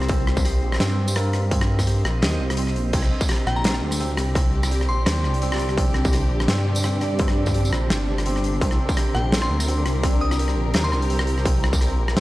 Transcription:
Already playing: C2 A#3 C4 F4 G4 C5
0.02 cross-stick
0.09 C4 D#5, kick, closed hi-hat
0.27 cross-stick
0.37 kick, tambourine
0.45 G4, cross-stick, closed hi-hat
0.63 A#1
0.72 cross-stick
0.74 cross-stick
0.76 cross-stick
0.78 G2 C4, cross-stick, snare, closed hi-hat
0.90 cross-stick
1.08 closed hi-hat, tambourine
1.16 A#3, cross-stick, closed hi-hat
1.33 cross-stick, closed hi-hat
1.51 C4, kick, closed hi-hat
1.61 cross-stick
1.79 kick, cross-stick, closed hi-hat, tambourine
1.87 G4, closed hi-hat
2.05 A#1, cross-stick
2.22 D#2 G4, cross-stick, snare, closed hi-hat
2.40 C2
2.50 cross-stick, closed hi-hat
2.57 C4, closed hi-hat
2.67 cross-stick
2.76 A#1, closed hi-hat
2.93 C2 C3 D3 C4 D4 G4 D5, kick, closed hi-hat, crash
3.03 cross-stick
3.21 kick, tambourine
3.29 G4, cross-stick, closed hi-hat
3.31 cross-stick
3.34 cross-stick
3.36 cross-stick
3.47 A#1 G5, cross-stick
3.56 A#5
3.64 C4 A#5, snare, closed hi-hat
3.74 cross-stick
3.82 D2
3.91 cross-stick, closed hi-hat, tambourine
4.00 C4, closed hi-hat
4.17 C2, cross-stick, closed hi-hat
4.35 C4, kick, cross-stick, closed hi-hat
4.63 cross-stick, tambourine
4.71 G4, closed hi-hat
4.81 cross-stick
4.89 A#1 C6
5.06 D#2 G4, cross-stick, snare, closed hi-hat
5.24 C2, cross-stick
5.34 closed hi-hat
5.42 C4, closed hi-hat
5.52 cross-stick
5.54 cross-stick
5.56 cross-stick
5.58 cross-stick, closed hi-hat
5.60 cross-stick
5.63 cross-stick
5.65 cross-stick
5.68 cross-stick
5.78 C4, kick, closed hi-hat
5.94 cross-stick
6.05 kick, tambourine
6.13 G4, cross-stick, closed hi-hat
6.31 A#1
6.40 cross-stick
6.48 G2 C4, snare, closed hi-hat
6.58 cross-stick
6.75 closed hi-hat, tambourine
6.84 C4, cross-stick, closed hi-hat
7.01 cross-stick, closed hi-hat
7.19 C4, kick, closed hi-hat
7.28 cross-stick
7.46 kick, cross-stick, tambourine
7.54 G4, closed hi-hat
7.65 tambourine
7.73 A#1, cross-stick
7.90 G1 G4, cross-stick, snare, closed hi-hat
8.18 cross-stick, closed hi-hat
8.26 C4, closed hi-hat
8.36 cross-stick
8.44 closed hi-hat
8.61 C2 C4 G4 A#4, kick, closed hi-hat
8.71 cross-stick
8.89 kick, tambourine
8.97 G4, cross-stick, closed hi-hat
9.15 A#1 G5, cross-stick
9.32 C4, snare, closed hi-hat
9.42 C6, cross-stick
9.50 D2
9.60 cross-stick, closed hi-hat, tambourine
9.68 C4, closed hi-hat
9.86 C2, cross-stick, closed hi-hat
10.03 C4, kick, cross-stick, closed hi-hat
10.21 D#6
10.31 D#6, cross-stick, tambourine
10.39 G4, closed hi-hat
10.48 cross-stick
10.57 A#1
10.74 D#2 G4, cross-stick, snare, closed hi-hat
10.84 C6
10.92 C2 C6, cross-stick
11.02 closed hi-hat
11.10 C4, closed hi-hat
11.19 cross-stick
11.27 closed hi-hat
11.38 cross-stick
11.45 C4, kick, closed hi-hat
11.64 cross-stick
11.73 kick, tambourine
11.81 G4, cross-stick, closed hi-hat
11.99 A#1
12.08 cross-stick
12.16 G2 C4, snare, closed hi-hat

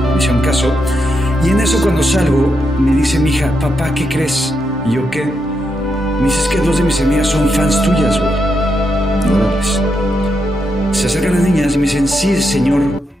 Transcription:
Already playing: C2 C3 G3 C4 D4 F#4
0.04 D5
0.63 C5
1.22 C5
1.67 E4
4.65 G1 G3
5.03 B4
5.54 A4
5.82 B4
6.97 E5
9.26 D5
9.85 B4
10.42 A4
12.11 D5 A5

